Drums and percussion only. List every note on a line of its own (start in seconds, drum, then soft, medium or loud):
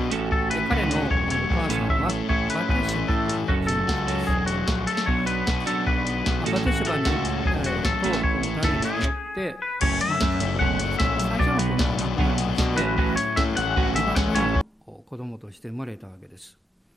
0.11 closed hi-hat medium
0.31 kick medium
0.51 closed hi-hat medium
0.71 kick medium
0.91 closed hi-hat medium
1.10 kick medium
1.30 closed hi-hat medium
1.50 kick medium
1.70 closed hi-hat medium
1.89 kick medium
2.10 closed hi-hat medium
2.29 kick medium
2.50 closed hi-hat medium
2.69 kick medium
2.89 closed hi-hat medium
3.09 kick medium
3.29 closed hi-hat medium
3.48 kick medium
3.68 closed hi-hat medium
3.88 kick medium
3.88 snare medium
4.08 closed hi-hat medium
4.28 kick medium
4.48 closed hi-hat medium
4.67 kick medium
4.67 snare medium
4.87 closed hi-hat medium
4.97 snare medium
5.07 kick medium
5.27 closed hi-hat medium
5.47 kick medium
5.47 snare medium
5.67 closed hi-hat medium
5.87 kick medium
6.07 closed hi-hat medium
6.26 kick medium
6.26 snare medium
6.46 closed hi-hat medium
6.56 snare medium
6.66 kick medium
6.85 closed hi-hat medium
7.05 kick medium
7.05 snare medium
7.25 closed hi-hat medium
7.45 kick medium
7.64 closed hi-hat medium
7.84 kick medium
7.84 snare loud
8.04 closed hi-hat medium
8.13 snare medium
8.24 kick medium
8.43 closed hi-hat medium
8.63 kick medium
8.63 snare medium
8.82 closed hi-hat medium
9.02 kick medium
9.02 clap medium
9.81 kick loud
9.81 crash medium
10.01 closed hi-hat medium
10.21 kick loud
10.21 snare loud
10.40 closed hi-hat medium
10.60 kick loud
10.79 closed hi-hat medium
11.00 kick loud
11.00 snare loud
11.20 closed hi-hat medium
11.39 kick loud
11.59 closed hi-hat medium
11.79 kick loud
11.79 snare loud
11.99 closed hi-hat medium
12.18 kick loud
12.38 closed hi-hat medium
12.58 kick loud
12.58 snare loud
12.78 closed hi-hat medium
12.97 kick loud
13.17 closed hi-hat medium
13.37 kick medium
13.37 snare loud
13.57 closed hi-hat medium
13.76 kick loud
13.96 closed hi-hat medium
14.16 kick loud
14.16 snare loud
14.36 closed hi-hat medium
14.55 kick loud